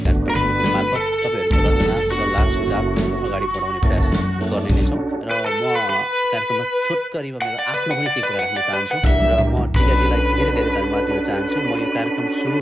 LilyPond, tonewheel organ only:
\new Staff \with { instrumentName = "Tonewheel organ" } { \time 4/4 \key b \minor \tempo 4 = 102 << { r1 | r2 r8 a''8 \tuplet 3/2 { fis''4 d''8 } | r1 | r1 |
r1 | } \\ { <a b d' fis'>4. r4 <a b d' fis'>8 r8 <a b d' fis'>8 | <ais cis' e' a'>4. r4 <ais cis' e' a'>8 r8 <ais cis' e' a'>8 | <cis' d' fis' a'>4 r2. | r2. <d' e' g' bes'>8 <d' e' g' bes'>8 |
<cis' d' fis' a'>1 | } >> }